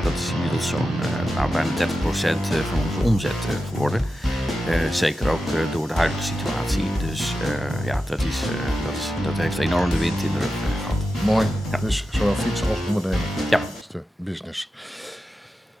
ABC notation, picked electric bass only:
X:1
M:4/4
L:1/8
Q:1/4=121
K:Gm
V:1 name="Picked electric bass" clef=bass
F,,, F,,, F,,, F,,, F,,, F,,, F,,, F,,, | G,,,2 B,,, G,,, G,,, B,,, G,,, G,,, | z C,, B,,, F,, z G,,, D,, z | G,,,2 B,,, G,,, G,,, B,,, G,,, G,,, |
z C,, B,,, D,,2 G,,,2 F,, | G,,,2 B,,, G,,, G,,, B,,, G,,, G,,, | z C,, B,,, F,, z G,,, D,, z |]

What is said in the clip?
dat is inmiddels zo'n uh, nou, bijna 30% van onze omzet geworden. zeker ook door de huidige situatie. Dus ja, dat, is, dat, is, dat heeft enorm de wind in de rug gehad. Mooi. Dus zowel fietsen als onderdelen. Ja. Dat is de business.